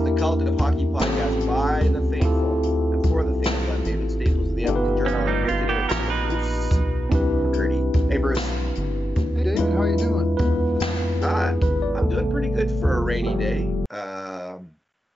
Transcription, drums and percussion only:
0.18 closed hi-hat
0.58 kick, closed hi-hat
0.99 snare, closed hi-hat
1.40 closed hi-hat
1.81 kick, closed hi-hat
2.21 kick, closed hi-hat
2.63 closed hi-hat
3.03 kick, closed hi-hat
3.44 snare, closed hi-hat
3.85 closed hi-hat
4.25 kick, closed hi-hat
4.67 closed hi-hat
5.08 closed hi-hat
5.48 closed hi-hat
5.89 snare, closed hi-hat
6.30 closed hi-hat
6.71 kick, closed hi-hat
7.12 kick, closed hi-hat
7.53 closed hi-hat
7.94 kick, closed hi-hat
8.35 snare, closed hi-hat
8.75 closed hi-hat
9.16 kick, closed hi-hat
9.56 closed hi-hat
9.98 closed hi-hat
10.39 kick, closed hi-hat
10.80 snare, closed hi-hat
11.21 closed hi-hat
11.62 kick, closed hi-hat
12.02 kick, closed hi-hat
12.43 closed hi-hat
12.84 kick, closed hi-hat
13.24 cross-stick, closed hi-hat
13.66 closed hi-hat

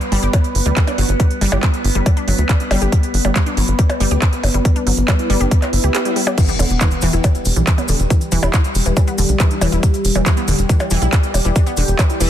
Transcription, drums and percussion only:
0.01 closed hi-hat
0.12 open hi-hat
0.23 closed hi-hat
0.33 kick, closed hi-hat, percussion blips
0.44 closed hi-hat
0.55 open hi-hat
0.66 closed hi-hat
0.77 kick, clap, closed hi-hat
0.87 closed hi-hat, percussion blips
0.98 open hi-hat
1.09 closed hi-hat
1.20 kick, closed hi-hat
1.31 closed hi-hat
1.41 open hi-hat
1.52 percussion blips
1.63 kick, clap, closed hi-hat
1.74 closed hi-hat
1.84 open hi-hat
1.95 closed hi-hat
2.06 kick, closed hi-hat, percussion blips
2.17 closed hi-hat
2.28 open hi-hat
2.38 closed hi-hat
2.49 kick, clap, closed hi-hat
2.60 closed hi-hat
2.71 open hi-hat, percussion blips
2.82 closed hi-hat
2.92 kick, closed hi-hat
3.03 closed hi-hat
3.14 open hi-hat
3.25 closed hi-hat, percussion blips
3.36 kick, clap, closed hi-hat
3.46 closed hi-hat
3.57 open hi-hat
3.68 closed hi-hat
3.79 kick, closed hi-hat
3.90 closed hi-hat, percussion blips
4.00 open hi-hat
4.11 closed hi-hat
4.22 kick, clap, closed hi-hat
4.33 closed hi-hat
4.44 open hi-hat, percussion blips
4.54 closed hi-hat
4.65 kick, closed hi-hat
4.76 closed hi-hat
4.87 open hi-hat
4.97 closed hi-hat
5.08 kick, clap, closed hi-hat, percussion blips
5.19 closed hi-hat
5.30 open hi-hat
5.41 closed hi-hat
5.51 kick, closed hi-hat
5.62 clap, closed hi-hat, percussion blips
5.73 open hi-hat
5.84 closed hi-hat
5.95 clap, closed hi-hat
6.05 closed hi-hat
6.16 open hi-hat
6.27 closed hi-hat, percussion blips
6.38 kick, closed hi-hat, crash, cabasa
6.48 closed hi-hat, cabasa
6.59 open hi-hat, percussion blips, cabasa
6.70 closed hi-hat, cabasa
6.81 kick, clap, closed hi-hat, cabasa
6.91 closed hi-hat, cabasa
7.01 open hi-hat, cabasa
7.13 closed hi-hat, cabasa
7.24 kick, closed hi-hat, percussion blips, cabasa
7.35 closed hi-hat, cabasa
7.45 open hi-hat, cabasa
7.56 closed hi-hat, cabasa
7.67 kick, clap, closed hi-hat, cabasa
7.78 closed hi-hat, percussion blips, cabasa
7.88 open hi-hat, cabasa
8.00 closed hi-hat, cabasa
8.10 kick, closed hi-hat, cabasa
8.21 closed hi-hat, cabasa
8.32 open hi-hat, cabasa
8.42 closed hi-hat, percussion blips, cabasa
8.54 kick, clap, closed hi-hat, cabasa
8.64 closed hi-hat, cabasa
8.75 open hi-hat, cabasa
8.86 closed hi-hat, cabasa
8.97 kick, closed hi-hat, percussion blips, cabasa
9.07 closed hi-hat, cabasa
9.18 open hi-hat, cabasa
9.29 closed hi-hat, cabasa
9.40 kick, clap, closed hi-hat, cabasa
9.51 closed hi-hat, cabasa
9.61 open hi-hat, percussion blips, cabasa
9.72 closed hi-hat, cabasa
9.83 kick, closed hi-hat, cabasa
9.94 closed hi-hat, cabasa
10.05 open hi-hat, cabasa
10.15 closed hi-hat, percussion blips, cabasa
10.26 kick, clap, closed hi-hat, cabasa
10.37 closed hi-hat, cabasa
10.48 open hi-hat, cabasa
10.59 closed hi-hat, cabasa
10.69 kick, closed hi-hat, cabasa
10.80 closed hi-hat, percussion blips, cabasa
10.91 open hi-hat, cabasa
11.02 closed hi-hat, cabasa
11.13 kick, clap, closed hi-hat, cabasa
11.23 closed hi-hat, cabasa
11.34 open hi-hat, percussion blips, cabasa
11.45 closed hi-hat, cabasa
11.56 kick, closed hi-hat, cabasa
11.67 closed hi-hat, cabasa
11.77 open hi-hat, cabasa
11.88 closed hi-hat, cabasa
11.99 kick, clap, closed hi-hat, percussion blips, cabasa
12.10 closed hi-hat, cabasa
12.20 open hi-hat, cabasa

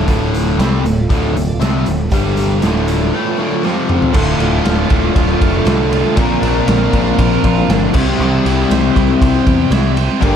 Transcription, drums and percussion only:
0.08 kick, closed hi-hat
0.34 closed hi-hat
0.60 snare, closed hi-hat
0.86 closed hi-hat
1.10 kick, closed hi-hat
1.36 closed hi-hat
1.62 snare, closed hi-hat
1.86 closed hi-hat
2.12 kick, closed hi-hat
2.26 snare
2.37 closed hi-hat
2.62 snare, closed hi-hat
2.88 closed hi-hat
3.65 snare
3.89 mid tom
4.02 floor tom
4.14 kick, crash
4.40 ride
4.65 snare, ride
4.90 kick, ride
5.16 kick, ride
5.42 kick, ride
5.67 snare, ride
5.93 ride
6.17 kick, ride
6.43 ride
6.68 snare, ride
6.93 kick, ride
7.19 kick, ride
7.44 kick, ride
7.70 snare, ride
7.94 kick, crash
8.46 ride
8.59 snare
8.71 snare, ride
8.96 kick, ride
9.22 kick, ride
9.47 kick, ride
9.72 snare, ride
9.97 ride
10.22 kick, ride

